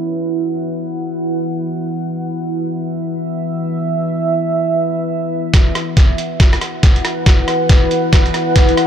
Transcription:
0.00 5.50 E4 medium
0.00 5.50 B4 medium
0.00 2.08 F#5 medium
2.09 5.53 E5 medium
5.53 8.87 E4 medium
5.53 8.87 B4 medium
5.53 8.87 F#5 medium
5.53 kick medium
5.53 snare soft
5.53 closed hi-hat medium
5.75 cross-stick medium
5.75 closed hi-hat medium
5.97 kick loud
5.97 snare soft
5.97 closed hi-hat medium
6.18 closed hi-hat medium
6.40 kick loud
6.40 snare soft
6.40 closed hi-hat medium
6.53 cross-stick medium
6.53 closed hi-hat soft
6.61 cross-stick soft
6.61 closed hi-hat medium
6.83 kick medium
6.83 snare medium
6.83 closed hi-hat medium
6.96 closed hi-hat soft
7.05 cross-stick medium
7.05 closed hi-hat medium
7.26 kick medium
7.26 snare medium
7.26 closed hi-hat medium
7.48 cross-stick medium
7.48 closed hi-hat medium
7.69 kick medium
7.69 snare medium
7.69 closed hi-hat medium
7.91 closed hi-hat medium
8.13 kick loud
8.13 snare medium
8.13 closed hi-hat medium
8.26 closed hi-hat soft
8.34 cross-stick soft
8.34 closed hi-hat medium
8.56 kick medium
8.56 snare medium
8.56 closed hi-hat medium
8.69 closed hi-hat soft
8.77 cross-stick medium
8.77 closed hi-hat medium

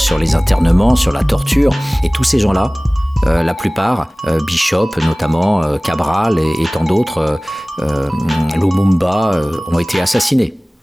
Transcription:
0.00 0.27 F#1 loud
0.08 0.27 A5 medium
0.08 clap loud
0.08 closed hi-hat medium
0.18 closed hi-hat medium
0.28 0.48 F#2 loud
0.28 0.48 G#5 medium
0.28 kick medium
0.28 closed hi-hat medium
0.39 closed hi-hat medium
0.49 0.69 F#1 loud
0.49 0.88 A5 medium
0.49 kick medium
0.49 closed hi-hat medium
0.70 0.89 F#1 loud
0.70 kick loud
0.70 closed hi-hat medium
0.90 1.20 C#2 loud
0.90 1.09 C#6 loud
0.90 kick loud
0.90 closed hi-hat medium
1.00 closed hi-hat medium
1.11 1.30 D6 medium
1.11 closed hi-hat medium
1.21 1.51 C#3 loud
1.21 kick loud
1.21 closed hi-hat medium
1.31 1.50 C#6 medium
1.31 closed hi-hat medium
1.38 closed hi-hat medium
1.45 closed hi-hat soft
1.52 1.91 C#3 loud
1.52 1.71 B5 medium
1.52 kick loud
1.62 closed hi-hat medium
1.72 1.91 A5 medium
1.72 clap loud
1.72 closed hi-hat medium
1.83 closed hi-hat medium
1.93 2.82 C#2 loud
1.93 2.12 G#5 medium
1.93 kick medium
1.93 closed hi-hat medium
2.03 closed hi-hat medium
2.13 2.52 C#6 medium
2.13 closed hi-hat medium
2.34 closed hi-hat medium
2.54 2.73 C#6 loud
2.54 closed hi-hat medium
2.65 closed hi-hat medium
2.75 2.94 D6 medium
2.75 closed hi-hat medium
2.85 3.15 C#2 loud
2.85 kick loud
2.85 closed hi-hat medium
2.96 3.15 C#6 medium
2.96 closed hi-hat medium
3.16 3.36 C#2 loud
3.16 3.35 B5 medium
3.16 kick loud
3.16 open hi-hat medium
3.27 closed hi-hat medium
3.37 3.56 A5 medium
3.58 3.77 G#5 medium
3.78 4.17 C#6 medium
4.19 4.38 C#6 medium
4.19 closed hi-hat medium
4.29 closed hi-hat medium
4.39 4.58 D6 medium
4.39 closed hi-hat medium
4.50 closed hi-hat medium
4.60 4.79 C#6 medium
4.60 closed hi-hat medium
4.67 closed hi-hat medium
4.74 closed hi-hat soft
4.80 4.99 B5 medium
4.91 closed hi-hat medium
5.01 5.20 A5 medium
5.01 clap loud
5.01 closed hi-hat medium
5.11 closed hi-hat medium
5.22 5.41 G#5 medium
5.22 closed hi-hat medium
5.32 closed hi-hat medium
5.42 5.81 A5 medium
5.42 closed hi-hat medium
5.63 closed hi-hat medium
5.83 6.03 C#6 loud
5.83 closed hi-hat medium
5.94 closed hi-hat medium
6.04 6.23 D6 medium
6.04 closed hi-hat medium
6.14 closed hi-hat medium
6.24 6.44 C#6 medium
6.24 closed hi-hat medium
6.31 closed hi-hat medium
6.38 closed hi-hat soft
6.45 6.64 B5 medium
6.55 closed hi-hat medium
6.66 6.85 A5 medium
6.66 clap loud
6.66 closed hi-hat medium
6.76 closed hi-hat medium
6.86 7.05 G#5 medium
6.86 closed hi-hat medium
6.96 closed hi-hat medium
7.07 7.46 A5 medium
7.07 closed hi-hat medium
7.27 closed hi-hat medium
7.47 7.67 C#6 loud
7.47 closed hi-hat medium
7.58 closed hi-hat medium
7.68 7.87 D6 medium
7.68 closed hi-hat medium
7.79 closed hi-hat medium
7.89 8.08 C#6 medium
7.89 closed hi-hat medium
7.96 closed hi-hat medium
8.02 closed hi-hat soft
8.10 8.29 B5 medium
8.20 closed hi-hat medium
8.30 8.49 A5 medium
8.30 clap loud
8.30 closed hi-hat medium
8.40 closed hi-hat medium
8.50 8.69 G#5 medium
8.50 closed hi-hat medium
8.61 closed hi-hat medium
8.71 9.10 C#6 medium
8.71 closed hi-hat medium
8.91 closed hi-hat medium
9.12 9.31 C#6 medium
9.12 closed hi-hat medium
9.22 closed hi-hat medium
9.33 9.52 D6 medium
9.33 closed hi-hat medium
9.43 closed hi-hat medium
9.53 9.72 C#6 medium
9.53 closed hi-hat medium
9.74 9.93 B5 medium
9.74 open hi-hat medium
9.84 closed hi-hat medium
9.94 10.14 A5 medium
9.94 clap loud
9.94 closed hi-hat medium
10.05 closed hi-hat medium
10.15 10.31 G#5 medium
10.15 clap loud
10.15 closed hi-hat medium
10.25 closed hi-hat medium

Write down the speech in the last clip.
sur les internements, sur la torture. Et tous ces gens-là, la plupart, Bishop notamment, Cabral et, tant d'autres, Lumumba, ont été assassinés.